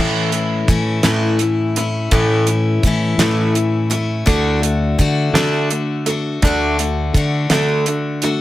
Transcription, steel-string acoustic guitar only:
0.00 0.68 A2 medium
0.00 0.68 E3 medium
0.00 0.69 A3 medium
0.00 0.69 C#4 medium
0.00 0.69 E4 medium
0.69 1.04 E3 medium
0.69 1.05 A3 medium
0.69 1.03 C#4 medium
0.69 1.03 E4 medium
1.04 1.77 A2 medium
1.04 1.77 E3 medium
1.04 1.79 A3 medium
1.04 1.76 C#4 medium
1.04 1.76 E4 medium
1.77 2.11 A3 soft
1.77 2.12 C#4 soft
1.77 2.12 E4 medium
2.11 2.83 A2 medium
2.11 2.84 E3 medium
2.11 2.86 A3 medium
2.11 2.84 C#4 medium
2.11 2.84 E4 medium
2.85 3.19 E3 medium
2.85 3.19 A3 medium
2.85 3.18 C#4 medium
2.85 3.18 E4 medium
3.19 3.92 A2 medium
3.19 3.92 E3 medium
3.19 3.93 A3 medium
3.19 3.91 C#4 medium
3.19 3.89 E4 medium
3.90 4.26 A3 soft
3.90 4.27 C#4 medium
3.90 4.26 E4 medium
4.26 4.97 D3 medium
4.26 4.98 A3 medium
4.26 4.99 D4 medium
4.26 4.99 F#4 medium
4.99 5.35 D3 medium
4.99 5.35 A3 medium
4.99 5.35 D4 medium
4.99 5.34 F#4 medium
5.35 6.08 D3 medium
5.35 6.08 A3 medium
5.35 6.07 D4 medium
5.35 6.06 F#4 medium
6.07 6.43 A3 soft
6.07 6.44 D4 medium
6.07 6.43 F#4 medium
6.45 7.14 D3 medium
6.45 7.15 A3 medium
6.45 7.16 D4 medium
6.45 7.16 F#4 medium
7.15 7.50 D3 medium
7.15 7.51 A3 medium
7.15 7.51 D4 medium
7.15 7.52 F#4 medium
7.54 8.24 D3 medium
7.54 8.24 A3 medium
7.54 8.23 D4 medium
7.54 8.22 F#4 medium
8.23 8.40 A3 soft
8.23 8.40 D4 soft
8.23 8.40 F#4 medium

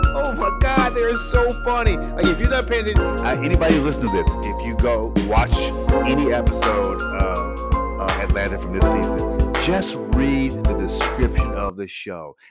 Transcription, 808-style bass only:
0.04 0.59 D#1 loud
0.61 1.32 D#1 loud
1.35 1.84 D#1 loud
1.87 2.22 D#1 loud
2.24 2.44 D#1 loud
2.44 2.83 A#1 loud
2.81 2.96 D#2 loud
2.96 3.31 A#1 loud
3.33 3.53 A#2 loud
3.54 4.24 A#1 loud
4.27 4.66 A#1 loud
4.64 4.79 C#2 loud
4.79 5.35 A#1 loud
5.37 5.52 A#2 loud
5.53 5.88 A#1 loud
5.89 6.27 A#1 loud
6.26 6.46 C#2 medium
6.47 7.17 A#1 medium
7.20 7.70 A#1 medium
7.72 8.07 A#1 loud
8.09 8.29 A#1 loud
8.30 8.80 A#1 loud
8.82 9.17 A1 loud
9.19 9.39 A1 loud
9.40 9.75 A1 medium
10.13 10.51 A1 loud
10.50 10.64 A2 loud
10.65 11.20 A1 loud
11.23 11.37 A1 loud
11.38 11.70 A1 loud

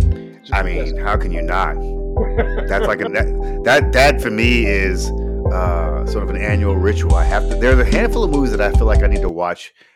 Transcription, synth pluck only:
0.52 1.75 G5 loud
0.74 1.97 E5 medium
0.94 2.17 D5 medium
1.14 2.37 G4 medium
1.35 2.58 E4 medium
1.55 2.79 D4 medium
1.76 2.15 G5 medium
2.16 3.39 G5 loud
2.37 3.60 E5 medium
2.58 3.81 D5 medium
2.79 3.81 G4 medium
2.99 3.81 E4 medium
3.20 3.81 D4 medium
3.40 3.81 G5 loud
3.81 5.03 A5 loud
4.02 5.25 G5 medium
4.22 5.46 C5 medium
4.43 5.66 A4 medium
4.63 5.87 G4 medium
4.84 6.07 C4 medium
5.05 5.44 A5 loud
5.46 6.68 A5 loud
5.66 6.89 G5 medium
5.86 7.10 C5 medium
6.08 7.10 A4 medium
6.28 7.10 G4 medium
6.49 7.10 C4 medium
6.69 7.10 A5 loud
7.10 8.33 G5 loud
7.31 8.54 E5 medium
7.51 8.74 D5 loud
7.72 8.95 G4 medium
7.92 9.16 E4 medium
8.13 9.29 D4 medium
8.34 8.73 G5 loud
8.74 9.29 G5 loud
8.94 9.29 E5 medium
9.16 9.29 D5 medium

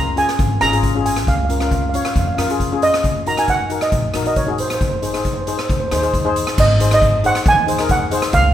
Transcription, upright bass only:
0.00 0.20 C#2 medium
0.39 0.56 G#1 medium
0.62 1.27 G#1 medium
1.27 1.96 C#2 medium
2.16 2.33 F2 medium
2.38 3.05 F2 medium
3.05 3.73 D#2 medium
3.92 4.09 A#1 medium
4.14 4.81 A#1 medium
4.81 5.49 G#1 medium
5.70 5.87 D#2 medium
5.92 6.43 D#2 medium
6.58 7.26 G#1 loud
7.46 8.14 D#2 medium
8.33 8.53 C#2 loud

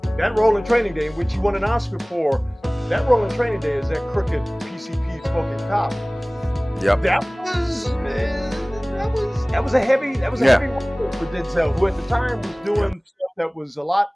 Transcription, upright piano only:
0.03 0.29 F#3 medium
0.03 0.29 F#4 medium
0.03 0.30 A4 medium
0.07 0.31 C#5 loud
0.34 0.49 F#3 medium
0.34 0.50 F#4 medium
0.34 0.51 A4 medium
0.38 0.51 C#5 loud
0.54 1.49 F#3 medium
0.54 1.50 F#4 medium
0.54 1.50 A4 medium
0.58 0.62 C5 medium
0.65 1.54 C#5 loud
2.63 2.89 A2 medium
2.63 2.90 A3 medium
2.63 2.90 B4 medium
2.67 2.91 E5 loud
2.95 3.10 A2 medium
2.95 3.11 A3 medium
2.95 3.12 B4 medium
2.99 3.12 E5 loud
3.14 4.09 A2 medium
3.14 4.10 A3 medium
3.14 4.11 B4 medium
3.18 4.11 E5 loud
5.23 5.50 A2 medium
5.23 5.50 A3 medium
5.23 5.51 B4 medium
5.27 5.52 E5 loud
5.56 5.71 A2 loud
5.56 5.72 A3 medium
5.56 5.73 B4 medium
5.60 5.73 E5 loud
5.74 6.70 A2 medium
5.74 6.70 A3 medium
5.74 6.71 B4 medium
5.78 6.72 E5 loud
7.86 8.11 F#3 medium
7.86 8.12 F#4 medium
7.86 8.13 A4 medium
7.90 8.13 C#5 medium
8.17 8.32 F#3 medium
8.17 8.33 F#4 medium
8.17 8.34 A4 medium
8.21 8.34 C#5 loud
8.36 9.31 F#3 medium
8.36 9.32 F#4 medium
8.36 9.33 A4 medium
8.40 9.33 C#5 loud
10.46 10.72 F#3 medium
10.46 10.73 F#4 medium
10.46 10.73 A4 medium
10.50 10.74 C#5 loud
10.77 10.93 F#3 medium
10.77 10.93 F#4 medium
10.77 10.94 A4 medium
10.81 10.95 C#5 loud
10.98 11.92 F#3 medium
10.98 11.93 F#4 medium
10.98 11.94 A4 medium
11.02 11.06 C5 medium
11.08 11.98 C#5 loud

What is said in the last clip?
that role in Training Day, in which he won an Oscar for, that role in Training Day is that crooked PCP smoking cop. yep. That was uh, that was that was a heavy that was a Yeah. heavy role for Denzel, who at the time was doing stuff that was a lot